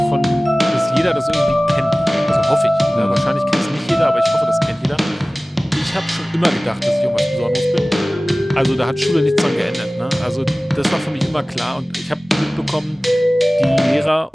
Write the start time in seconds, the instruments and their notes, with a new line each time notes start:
Already playing: fretless electric bass D2, vibraphone F4 F5
0.24 kick, closed hi-hat
0.45 vibraphone E5 E6
0.60 fretless electric bass B1, snare, closed hi-hat
0.96 kick, closed hi-hat
1.19 muted fretless electric bass stroke
1.33 fretless electric bass A1, vibraphone D5 D6, closed hi-hat
1.70 vibraphone E5 E6, kick, closed hi-hat
1.93 kick
2.07 fretless electric bass G1, vibraphone D5 D6, snare, closed hi-hat
2.28 vibraphone E5 E6, kick
2.43 closed hi-hat
2.80 fretless electric bass C2, vibraphone D5 D6, kick, closed hi-hat
3.16 kick, closed hi-hat
3.53 fretless electric bass B1, snare, closed hi-hat
3.74 snare
3.89 vibraphone E5 E6, kick, closed hi-hat
4.11 muted fretless electric bass stroke
4.25 fretless electric bass A1, closed hi-hat
4.62 kick, closed hi-hat
4.85 kick
4.99 fretless electric bass G1, snare, closed hi-hat
5.21 kick
5.36 closed hi-hat
5.57 kick
5.72 fretless electric bass A1, kick, closed hi-hat, crash
6.09 closed hi-hat
6.45 fretless electric bass C2, snare, closed hi-hat
6.82 vibraphone D5, closed hi-hat
7.18 fretless electric bass G1, vibraphone C5, closed hi-hat
7.40 vibraphone B4
7.55 closed hi-hat
7.76 vibraphone A4, kick
7.92 fretless electric bass G#1, vibraphone G4, snare, closed hi-hat
8.13 vibraphone F4
8.28 vibraphone G4, kick, closed hi-hat
8.50 kick
8.65 fretless electric bass G1, kick, closed hi-hat
9.02 vibraphone G#4, closed hi-hat
9.38 fretless electric bass A#1, vibraphone A#4, snare, closed hi-hat
9.59 vibraphone C5, snare
9.75 closed hi-hat
10.11 fretless electric bass G#1, kick, closed hi-hat
10.48 kick, closed hi-hat
10.71 kick
10.85 fretless electric bass G1, snare, closed hi-hat
11.21 fretless electric bass F1, kick, closed hi-hat
11.58 closed hi-hat
11.95 closed hi-hat
12.31 fretless electric bass D2, snare, closed hi-hat
12.68 fretless electric bass C2, closed hi-hat
13.04 fretless electric bass A1, vibraphone B4, closed hi-hat
13.41 vibraphone D5, closed hi-hat
13.63 vibraphone E5, kick
13.78 fretless electric bass G#1, vibraphone D5, snare, closed hi-hat